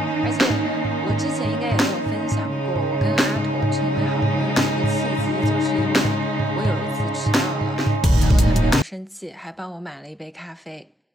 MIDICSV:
0, 0, Header, 1, 7, 480
1, 0, Start_track
1, 0, Tempo, 346821
1, 1525, Time_signature, 4, 2, 24, 8
1, 12207, End_track
2, 0, Start_track
2, 0, Title_t, "Synth drone"
2, 0, Program_c, 0, 95
2, 0, Note_on_c, 0, 61, 81
2, 11120, Note_on_c, 0, 63, 89
2, 11135, Note_off_c, 0, 61, 0
2, 12207, Note_off_c, 0, 63, 0
2, 12207, End_track
3, 0, Start_track
3, 0, Title_t, "Cello section"
3, 0, Program_c, 1, 48
3, 0, Note_on_c, 1, 51, 70
3, 0, Note_on_c, 1, 58, 66
3, 0, Note_on_c, 1, 63, 76
3, 3389, Note_off_c, 1, 58, 0
3, 3390, Note_off_c, 1, 51, 0
3, 3390, Note_off_c, 1, 63, 0
3, 3443, Note_on_c, 1, 49, 72
3, 3444, Note_on_c, 1, 63, 78
3, 3445, Note_on_c, 1, 56, 66
3, 11069, Note_off_c, 1, 49, 0
3, 11070, Note_off_c, 1, 56, 0
3, 11070, Note_off_c, 1, 63, 0
3, 11129, Note_on_c, 1, 51, 79
3, 11129, Note_on_c, 1, 63, 87
3, 11130, Note_on_c, 1, 58, 76
3, 12207, Note_off_c, 1, 51, 0
3, 12207, Note_off_c, 1, 58, 0
3, 12207, Note_off_c, 1, 63, 0
3, 12207, End_track
4, 0, Start_track
4, 0, Title_t, "Kalimba"
4, 0, Program_c, 2, 108
4, 11125, Note_on_c, 2, 51, 78
4, 12063, Note_off_c, 2, 51, 0
4, 12084, Note_on_c, 2, 49, 80
4, 12207, Note_off_c, 2, 49, 0
4, 12207, End_track
5, 0, Start_track
5, 0, Title_t, "808-style bass"
5, 0, Program_c, 3, 38
5, 11125, Note_on_c, 3, 27, 100
5, 12067, Note_off_c, 3, 27, 0
5, 12207, End_track
6, 0, Start_track
6, 0, Title_t, "Impact"
6, 0, Program_c, 4, 103
6, 11125, Note_on_c, 4, 60, 73
6, 12207, Note_off_c, 4, 60, 0
6, 12207, End_track
7, 0, Start_track
7, 0, Title_t, "Drums"
7, 323, Note_on_c, 9, 45, 44
7, 462, Note_off_c, 9, 45, 0
7, 561, Note_on_c, 9, 38, 114
7, 692, Note_on_c, 9, 45, 67
7, 700, Note_off_c, 9, 38, 0
7, 831, Note_off_c, 9, 45, 0
7, 1172, Note_on_c, 9, 45, 48
7, 1311, Note_off_c, 9, 45, 0
7, 1520, Note_on_c, 9, 45, 64
7, 1658, Note_off_c, 9, 45, 0
7, 2002, Note_on_c, 9, 45, 46
7, 2141, Note_off_c, 9, 45, 0
7, 2373, Note_on_c, 9, 45, 68
7, 2485, Note_on_c, 9, 38, 111
7, 2511, Note_off_c, 9, 45, 0
7, 2624, Note_off_c, 9, 38, 0
7, 2854, Note_on_c, 9, 45, 43
7, 2992, Note_off_c, 9, 45, 0
7, 3206, Note_on_c, 9, 45, 69
7, 3344, Note_off_c, 9, 45, 0
7, 3817, Note_on_c, 9, 45, 43
7, 3955, Note_off_c, 9, 45, 0
7, 4167, Note_on_c, 9, 45, 66
7, 4306, Note_off_c, 9, 45, 0
7, 4409, Note_on_c, 9, 38, 107
7, 4547, Note_off_c, 9, 38, 0
7, 4649, Note_on_c, 9, 45, 46
7, 4787, Note_off_c, 9, 45, 0
7, 5017, Note_on_c, 9, 45, 70
7, 5155, Note_off_c, 9, 45, 0
7, 5497, Note_on_c, 9, 45, 47
7, 5635, Note_off_c, 9, 45, 0
7, 5846, Note_on_c, 9, 45, 73
7, 5984, Note_off_c, 9, 45, 0
7, 6326, Note_on_c, 9, 38, 105
7, 6326, Note_on_c, 9, 45, 47
7, 6464, Note_off_c, 9, 38, 0
7, 6464, Note_off_c, 9, 45, 0
7, 6693, Note_on_c, 9, 45, 71
7, 6832, Note_off_c, 9, 45, 0
7, 7173, Note_on_c, 9, 45, 47
7, 7312, Note_off_c, 9, 45, 0
7, 7521, Note_on_c, 9, 45, 78
7, 7660, Note_off_c, 9, 45, 0
7, 8004, Note_on_c, 9, 45, 49
7, 8143, Note_off_c, 9, 45, 0
7, 8241, Note_on_c, 9, 38, 99
7, 8370, Note_on_c, 9, 45, 73
7, 8380, Note_off_c, 9, 38, 0
7, 8508, Note_off_c, 9, 45, 0
7, 8852, Note_on_c, 9, 45, 51
7, 8990, Note_off_c, 9, 45, 0
7, 9202, Note_on_c, 9, 45, 77
7, 9340, Note_off_c, 9, 45, 0
7, 9683, Note_on_c, 9, 45, 53
7, 9822, Note_off_c, 9, 45, 0
7, 10053, Note_on_c, 9, 45, 75
7, 10165, Note_on_c, 9, 38, 105
7, 10191, Note_off_c, 9, 45, 0
7, 10303, Note_off_c, 9, 38, 0
7, 10534, Note_on_c, 9, 45, 51
7, 10672, Note_off_c, 9, 45, 0
7, 10777, Note_on_c, 9, 38, 33
7, 10886, Note_on_c, 9, 45, 75
7, 10916, Note_off_c, 9, 38, 0
7, 11024, Note_off_c, 9, 45, 0
7, 11124, Note_on_c, 9, 36, 116
7, 11125, Note_on_c, 9, 42, 79
7, 11125, Note_on_c, 9, 49, 103
7, 11255, Note_on_c, 9, 45, 55
7, 11263, Note_off_c, 9, 36, 0
7, 11263, Note_off_c, 9, 42, 0
7, 11263, Note_off_c, 9, 49, 0
7, 11367, Note_on_c, 9, 42, 39
7, 11393, Note_off_c, 9, 45, 0
7, 11494, Note_on_c, 9, 36, 61
7, 11506, Note_off_c, 9, 42, 0
7, 11605, Note_on_c, 9, 42, 69
7, 11605, Note_on_c, 9, 45, 86
7, 11632, Note_off_c, 9, 36, 0
7, 11744, Note_off_c, 9, 42, 0
7, 11744, Note_off_c, 9, 45, 0
7, 11846, Note_on_c, 9, 42, 38
7, 11846, Note_on_c, 9, 45, 56
7, 11985, Note_off_c, 9, 42, 0
7, 11985, Note_off_c, 9, 45, 0
7, 12083, Note_on_c, 9, 38, 119
7, 12083, Note_on_c, 9, 42, 85
7, 12083, Note_on_c, 9, 45, 57
7, 12207, Note_off_c, 9, 38, 0
7, 12207, Note_off_c, 9, 42, 0
7, 12207, Note_off_c, 9, 45, 0
7, 12207, End_track
0, 0, End_of_file